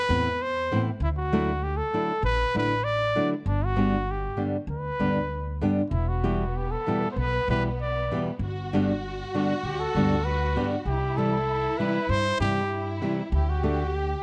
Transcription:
0.00 0.44 B4 loud
0.09 0.68 E2 medium
0.09 0.27 A2 medium
0.09 0.27 E3 medium
0.09 0.27 B3 medium
0.09 0.27 C4 medium
0.09 0.28 E4 medium
0.42 0.87 C5 loud
0.72 0.89 A2 medium
0.72 0.89 E3 medium
0.72 0.89 B3 medium
0.72 0.89 C4 medium
0.72 0.89 E4 medium
1.00 1.80 D2 medium
1.00 1.09 E4 medium
1.17 1.65 F#4 loud
1.32 1.50 D3 medium
1.32 1.50 F#3 loud
1.32 1.50 A3 loud
1.32 1.50 D4 medium
1.32 1.50 E4 loud
1.63 1.78 G4 medium
1.77 2.22 A4 loud
1.93 2.11 D3 medium
1.93 2.11 F#3 medium
1.93 2.11 A3 medium
1.93 2.11 D4 medium
1.93 2.11 E4 medium
2.23 2.43 A1 loud
2.23 2.53 B4 loud
2.54 3.14 A1 medium
2.54 2.72 D3 medium
2.54 2.73 F#3 medium
2.54 2.72 A3 medium
2.54 2.73 D4 medium
2.54 2.73 E4 medium
2.54 2.86 B4 loud
2.84 3.30 D5 loud
3.15 3.33 D3 medium
3.15 3.33 F#3 medium
3.15 3.34 A3 medium
3.15 3.34 D4 medium
3.15 3.34 E4 medium
3.46 4.26 G1 loud
3.46 3.67 D4 medium
3.65 4.12 F#4 loud
3.76 3.94 G2 medium
3.76 3.94 D3 medium
3.76 3.94 G3 medium
3.76 3.95 B3 medium
3.76 3.95 D4 medium
3.76 3.95 G4 medium
4.11 4.44 G4 medium
4.37 4.55 G2 medium
4.37 4.55 D3 medium
4.37 4.56 G3 medium
4.37 4.56 B3 medium
4.37 4.56 D4 medium
4.37 4.56 G4 medium
4.67 4.88 D2 medium
4.71 5.60 B4 medium
4.99 5.60 D2 medium
4.99 5.18 G2 medium
4.99 5.18 D3 medium
4.99 5.18 G3 medium
4.99 5.18 B3 medium
4.99 5.18 D4 medium
4.99 5.19 G4 medium
5.61 5.80 G2 medium
5.61 5.80 D3 medium
5.61 5.81 G3 medium
5.61 5.81 B3 medium
5.61 5.81 D4 medium
5.61 5.81 G4 loud
5.90 6.73 E1 medium
5.90 8.37 B3 medium
5.90 6.10 E4 medium
6.08 6.58 F#4 medium
6.24 6.43 E2 medium
6.24 6.43 B2 medium
6.24 6.43 E3 medium
6.24 6.43 G3 medium
6.24 6.43 E4 medium
6.24 6.43 G4 medium
6.57 6.73 G4 medium
6.71 7.11 A4 medium
6.87 7.05 E2 medium
6.87 7.06 B2 medium
6.87 7.06 E3 medium
6.87 7.06 G3 medium
6.87 7.06 E4 medium
6.87 7.06 G4 medium
7.11 7.20 C5 medium
7.16 7.37 B1 medium
7.16 7.50 B4 loud
7.48 8.08 B1 medium
7.48 7.67 E2 medium
7.48 7.68 B2 medium
7.48 7.68 E3 medium
7.48 7.68 G3 medium
7.48 7.68 E4 medium
7.48 7.68 G4 medium
7.48 7.64 B4 medium
7.82 8.24 D5 medium
8.11 8.29 E2 medium
8.11 8.30 B2 medium
8.11 8.30 E3 medium
8.11 8.29 G3 medium
8.11 8.30 E4 medium
8.11 8.30 G4 medium
8.39 9.20 G1 medium
8.39 10.87 F#4 loud
8.73 8.91 G2 medium
8.73 8.91 D3 medium
8.73 8.91 G3 medium
8.73 8.91 B3 medium
8.73 8.92 D4 medium
8.73 8.92 G4 loud
9.34 9.52 G2 medium
9.34 9.52 D3 medium
9.34 9.52 G3 medium
9.34 9.53 B3 medium
9.34 9.53 D4 medium
9.34 9.67 F#4 medium
9.34 9.53 G4 medium
9.63 9.84 D2 medium
9.63 9.81 G4 medium
9.80 10.26 A4 loud
9.95 10.54 D2 medium
9.95 10.14 G2 medium
9.95 10.14 D3 medium
9.95 10.14 G3 medium
9.95 10.14 B3 medium
9.95 10.14 D4 medium
9.95 10.15 G4 medium
10.25 10.72 B4 medium
10.56 10.74 G2 medium
10.56 10.74 D3 medium
10.56 10.75 G3 medium
10.56 10.75 B3 medium
10.56 10.75 D4 medium
10.56 10.75 G4 loud
10.86 11.66 C2 medium
10.86 12.72 E4 loud
10.86 11.19 G4 medium
11.16 11.35 C3 medium
11.16 11.36 E3 medium
11.16 11.36 G3 loud
11.16 11.36 E4 medium
11.16 11.36 G4 medium
11.16 11.80 A4 loud
11.78 11.97 C3 medium
11.78 11.98 E3 medium
11.78 11.98 G3 medium
11.78 11.98 E4 medium
11.78 11.98 G4 medium
11.78 12.11 B4 medium
12.09 12.30 G2 medium
12.09 12.40 C5 loud
12.40 13.00 G2 medium
12.40 12.59 C3 medium
12.40 12.59 E3 medium
12.40 12.60 G3 medium
12.40 12.60 E4 medium
12.40 12.99 G4 loud
12.40 12.60 G4 medium
12.73 13.30 E4 medium
13.02 13.20 C3 medium
13.02 13.20 E3 medium
13.02 13.21 G3 medium
13.02 13.21 E4 medium
13.02 13.21 G4 medium
13.32 14.13 D2 loud
13.32 13.51 E4 medium
13.32 14.23 G4 loud
13.50 13.96 F#4 medium
13.63 13.82 D3 medium
13.63 13.82 A3 medium
13.63 13.82 D4 medium
13.63 13.82 G4 medium
13.95 14.23 G4 medium

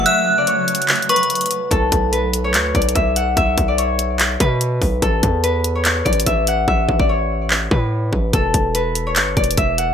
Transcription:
0.00 1.68 C#3 medium
0.00 1.67 F#3 medium
0.00 1.68 F#3 medium
0.00 1.68 A3 medium
0.00 1.67 F#4 medium
0.00 0.60 A4 loud
0.00 1.68 A4 medium
0.00 0.86 B4 medium
0.00 1.68 C#5 medium
0.00 0.38 D5 medium
0.00 1.46 F#5 medium
0.00 1.67 F#5 medium
0.06 1.78 E5 loud
0.06 1.05 F#6 loud
0.06 closed hi-hat medium
0.38 0.54 D5 medium
0.47 2.39 C#5 medium
0.47 closed hi-hat medium
0.68 closed hi-hat medium
0.75 closed hi-hat medium
0.82 closed hi-hat medium
0.89 clap loud
0.89 closed hi-hat medium
0.96 closed hi-hat soft
1.02 closed hi-hat soft
1.09 2.12 B4 medium
1.09 1.29 C#6 medium
1.09 closed hi-hat medium
1.16 closed hi-hat medium
1.23 closed hi-hat medium
1.30 closed hi-hat medium
1.35 closed hi-hat medium
1.41 closed hi-hat medium
1.46 closed hi-hat medium
1.51 closed hi-hat medium
1.71 1.91 B1 loud
1.71 3.90 A4 loud
1.71 kick loud
1.71 closed hi-hat medium
1.92 2.56 B1 loud
1.92 kick loud
1.92 closed hi-hat medium
2.12 4.17 B4 medium
2.12 closed hi-hat medium
2.33 closed hi-hat medium
2.44 2.81 C#5 medium
2.54 2.74 D2 loud
2.54 clap loud
2.54 closed hi-hat medium
2.75 2.95 B1 loud
2.75 3.68 D5 medium
2.75 kick loud
2.75 closed hi-hat soft
2.82 closed hi-hat medium
2.89 closed hi-hat medium
2.95 3.35 B1 loud
2.95 3.36 E5 medium
2.95 kick loud
2.95 closed hi-hat medium
3.16 4.77 F#5 medium
3.16 closed hi-hat medium
3.37 3.57 B1 loud
3.37 5.09 E5 loud
3.37 kick loud
3.37 closed hi-hat medium
3.58 4.37 B1 loud
3.58 kick loud
3.58 closed hi-hat medium
3.68 3.84 D5 medium
3.78 5.69 C#5 medium
3.78 closed hi-hat medium
3.99 closed hi-hat medium
4.20 clap loud
4.20 closed hi-hat medium
4.40 4.80 B2 loud
4.40 5.43 B4 medium
4.40 kick loud
4.40 closed hi-hat medium
4.61 closed hi-hat medium
4.82 5.02 B1 loud
4.82 kick medium
4.82 open hi-hat medium
5.02 5.22 A1 loud
5.02 7.22 A4 loud
5.02 kick loud
5.02 closed hi-hat medium
5.23 6.03 E2 loud
5.23 kick loud
5.23 closed hi-hat medium
5.44 7.49 B4 medium
5.44 closed hi-hat medium
5.64 closed hi-hat medium
5.75 6.11 C#5 medium
5.85 clap loud
5.85 closed hi-hat medium
6.05 6.26 A1 loud
6.05 6.99 D5 medium
6.05 kick loud
6.05 closed hi-hat soft
6.13 closed hi-hat medium
6.20 closed hi-hat medium
6.26 6.66 A1 loud
6.26 6.67 E5 medium
6.26 kick loud
6.26 closed hi-hat medium
6.47 8.09 F#5 medium
6.47 closed hi-hat medium
6.68 6.88 A1 loud
6.68 8.40 E5 loud
6.68 kick loud
6.89 7.68 A1 loud
6.89 kick loud
7.00 7.15 D5 medium
7.00 kick loud
7.09 9.00 C#5 medium
7.50 clap loud
7.71 8.11 A2 loud
7.71 8.75 B4 medium
7.71 kick loud
8.13 8.33 A1 loud
8.13 kick medium
8.33 8.53 E1 loud
8.33 9.94 A4 loud
8.33 kick loud
8.33 closed hi-hat medium
8.54 9.18 E1 loud
8.54 kick loud
8.54 closed hi-hat medium
8.75 9.94 B4 medium
8.75 closed hi-hat medium
8.95 closed hi-hat medium
9.07 9.43 C#5 medium
9.16 9.36 G1 loud
9.16 clap loud
9.16 closed hi-hat medium
9.37 9.57 E1 loud
9.37 9.94 D5 medium
9.37 kick loud
9.37 closed hi-hat soft
9.44 closed hi-hat medium
9.51 closed hi-hat medium
9.57 9.94 E1 loud
9.57 9.94 E5 medium
9.57 kick loud
9.57 closed hi-hat medium
9.78 9.94 F#5 medium
9.78 closed hi-hat medium

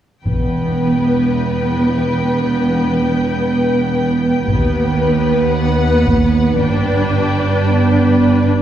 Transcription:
0.24 4.44 E1 soft
0.24 4.45 E2 soft
0.24 4.45 B3 soft
0.24 4.45 B4 soft
0.24 5.50 G5 soft
0.24 taiko soft
4.48 6.56 D#2 medium
4.48 6.56 B3 medium
4.48 8.48 B4 soft
4.48 taiko soft
5.53 6.60 F#5 soft
6.06 taiko soft
6.59 8.48 G1 medium
6.59 8.48 G2 soft
6.59 8.48 D4 medium
6.59 8.48 G5 medium
7.65 8.32 B3 medium
8.37 8.61 D4 soft

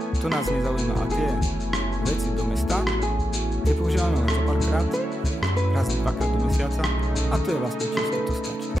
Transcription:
0.00 3.60 E3 medium
0.00 0.75 A3 medium
0.00 3.60 A3 medium
0.00 0.76 B3 medium
0.00 1.06 B3 medium
0.00 0.78 E4 medium
0.00 0.75 A4 medium
0.00 0.47 C#5 loud
0.00 3.60 G#5 medium
0.00 3.66 G#5 medium
0.00 shaker soft
0.13 kick medium
0.13 shaker medium
0.32 cross-stick medium
0.32 shaker soft
0.45 1.04 F#1 medium
0.45 1.06 B4 medium
0.45 shaker soft
0.64 shaker soft
0.75 1.04 A3 medium
0.75 1.05 B3 medium
0.75 1.06 E4 medium
0.75 1.07 F#4 medium
0.75 shaker medium
0.96 low conga medium
0.96 shaker soft
1.06 2.56 F#1 loud
1.06 2.00 A3 medium
1.06 2.01 B3 medium
1.06 6.16 C#4 medium
1.10 2.02 E4 medium
1.10 2.02 G#4 medium
1.10 2.03 G#4 medium
1.10 shaker soft
1.28 shaker soft
1.41 kick medium
1.41 high conga medium
1.41 shaker medium
1.60 shaker soft
1.73 cross-stick medium
1.73 shaker soft
1.92 shaker soft
2.02 3.28 A3 medium
2.02 3.29 B3 medium
2.02 low conga medium
2.06 3.30 E4 medium
2.06 3.31 A4 medium
2.06 shaker medium
2.24 shaker soft
2.38 shaker soft
2.55 2.66 C#2 medium
2.55 shaker soft
2.69 3.60 A1 medium
2.69 3.02 F#4 medium
2.69 shaker medium
2.87 cross-stick medium
2.87 shaker soft
3.02 3.61 G#4 medium
3.02 shaker soft
3.19 kick medium
3.19 shaker soft
3.31 3.60 A3 medium
3.31 3.61 B3 medium
3.31 3.62 E4 medium
3.31 3.62 F#4 medium
3.31 shaker medium
3.51 shaker soft
3.61 4.87 D2 loud
3.61 6.17 D3 medium
3.61 6.17 F#3 medium
3.61 4.55 A3 medium
3.61 4.57 C#4 medium
3.61 6.17 E4 medium
3.61 kick loud
3.65 4.58 E4 medium
3.65 4.59 F#4 medium
3.65 4.29 A4 medium
3.65 shaker soft
3.84 shaker soft
3.96 high conga medium
3.96 shaker medium
4.15 shaker soft
4.28 4.93 A4 medium
4.28 cross-stick medium
4.28 shaker soft
4.47 shaker soft
4.57 5.83 A3 medium
4.57 5.84 C#4 medium
4.57 low conga medium
4.61 5.85 E4 medium
4.61 5.86 A4 medium
4.61 shaker medium
4.79 shaker soft
4.93 5.56 C#5 loud
4.93 shaker soft
5.12 shaker soft
5.24 kick loud
5.24 shaker medium
5.42 5.83 F#2 loud
5.42 cross-stick medium
5.42 shaker soft
5.57 6.20 B4 medium
5.57 shaker soft
5.76 shaker soft
5.86 6.14 A1 medium
5.86 6.15 A3 medium
5.86 6.16 C#4 medium
5.86 6.17 E4 medium
5.86 6.17 F#4 medium
5.86 shaker medium
6.05 low conga medium
6.05 shaker soft
6.16 7.42 B1 loud
6.16 8.73 C#3 medium
6.16 7.10 A3 medium
6.16 8.78 A3 medium
6.16 7.11 C#4 medium
6.16 8.72 D#4 medium
6.21 7.13 D#4 medium
6.21 7.12 G#4 medium
6.21 7.14 G#4 medium
6.21 shaker soft
6.39 shaker soft
6.51 kick loud
6.51 high conga medium
6.51 shaker medium
6.71 shaker soft
6.84 cross-stick medium
6.84 shaker soft
7.03 shaker soft
7.11 7.92 A3 medium
7.11 7.93 C#4 medium
7.16 7.94 D#4 medium
7.16 7.95 A4 loud
7.16 low conga medium
7.16 shaker medium
7.33 high conga medium
7.33 shaker soft
7.48 shaker soft
7.66 shaker soft
7.80 8.12 A4 medium
7.80 shaker medium
7.93 8.69 A3 medium
7.93 8.71 C#4 medium
7.97 8.72 D#4 medium
7.97 8.73 A4 medium
7.97 cross-stick medium
7.97 shaker soft
8.12 8.76 B4 medium
8.12 shaker soft
8.29 kick medium
8.29 shaker soft
8.44 shaker medium
8.62 shaker soft
8.71 8.78 F#1 medium
8.71 8.78 E3 medium
8.71 8.78 A3 medium
8.71 8.78 B3 medium
8.71 8.78 G#5 medium
8.71 kick loud

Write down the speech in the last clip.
to nás nezaujíma. A tie veci do mesta, tie používame len zo párkrát, hej, raz, dvakrát do mesiaca a to je vlastne čisté, to stačí.